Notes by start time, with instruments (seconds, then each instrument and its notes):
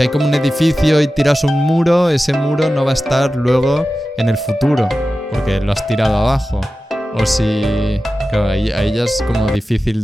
0.05 grand piano A3 C4 G4
0.20 synth pluck E5
0.33 grand piano C4 E4 G4, synth pluck C5
0.77 grand piano C4 E4 G4, synth pluck D5
1.20 synth pluck E5
1.34 synth pluck E5
1.48 synth pluck G5
2.33 grand piano C4 E4 G4, synth pluck E5
2.62 grand piano C4 D4 F#4, synth pluck C5
3.06 grand piano C4 D4 F#4, synth pluck D5
3.48 synth pluck B4
3.63 synth pluck C5
3.76 synth pluck D5
4.20 synth pluck E5
4.49 synth pluck D5
4.62 grand piano C4 D4 F#4
4.77 synth pluck F#5
4.91 sub bass A1, grand piano A3 C4 G4, synth pluck C5, cajon bass
5.34 sub bass G1, grand piano A3 C4 G4, synth pluck D5, cajon bass
5.76 synth pluck E5, cajon slap
5.91 synth pluck E5
6.05 sub bass A1, synth pluck G5, cajon bass
6.49 sub bass B1
6.63 cajon slap
6.91 grand piano A3 C4 G4, synth pluck E5
7.19 sub bass A1, grand piano A3 C4 G4, synth pluck C5, cajon bass
7.63 sub bass A1, grand piano A3 C4 G4, synth pluck D5, cajon bass
8.05 sub bass G1, synth pluck E5, cajon slap
8.20 synth pluck E5, cajon bass
8.34 sub bass A1, synth pluck C5
8.78 sub bass B1, synth pluck D5, cajon bass
9.06 synth pluck C5
9.19 sub bass B1, grand piano A3 C4 G4
9.35 synth pluck E5, cajon slap
9.48 sub bass C2, grand piano C4 E4 G4, synth pluck C5, cajon bass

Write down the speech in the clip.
hay como un edificio y tiras un muro, ese muro no va a estar luego en el futuro, porque lo has tirado abajo. O si... Claro, ahí, ya es como difícil